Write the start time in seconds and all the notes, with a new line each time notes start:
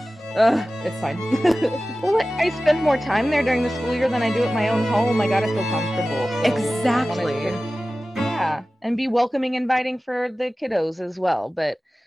Already playing: A2
0.06 E5
0.18 A2 C#5 E5
0.31 A4
0.44 C#5
0.55 A4 F#5
0.67 C#5 E5
0.81 A4
0.93 C#5
1.05 A4
1.18 A4 C#6
1.32 G4
1.44 A4
1.55 G4 B5
1.67 E4 A4 A5
1.81 G4
1.94 A4
2.03 G4 G5
2.15 D2 A4 F#5
2.30 F#4
2.39 A4 E5
2.53 F#4
2.63 A4 F#5
2.78 F#4
2.90 A4
3.02 F#4
3.11 E2 E4 G#4 E5
3.25 D4
3.38 E4
3.49 D4
3.61 E4 B4
3.74 D4
3.86 E4
3.98 D4
4.08 A2 E4 C#5 E5
4.20 C#4
4.33 E4
4.45 C#4 F#5
4.57 E4 B4 E5
4.70 C#4
4.83 E4
4.96 C#4
5.06 E4 A4 C#6
5.20 C#4
5.32 E4
5.44 C#4 B5
5.55 E4 C#5 A5
5.70 C#4
5.82 E4
5.93 C#4 F#5
6.06 D4 B4 E5
6.21 F4
6.31 D4 D5
6.46 F4
6.57 D4 A4 E5
6.71 F4
6.83 D4
6.97 F4
7.09 D4 D5
7.24 F4
7.37 D4
7.51 F4
7.62 D4 F4
7.76 F4
7.89 D4
8.03 F4
8.16 A2 C#4 A4 C#5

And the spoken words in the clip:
Ugh, it's fine. well I- spend more time there during the school year than i do at my own home i gotta feel comfortable so to- exactly. yeah and be welcoming inviting for the kiddos as well but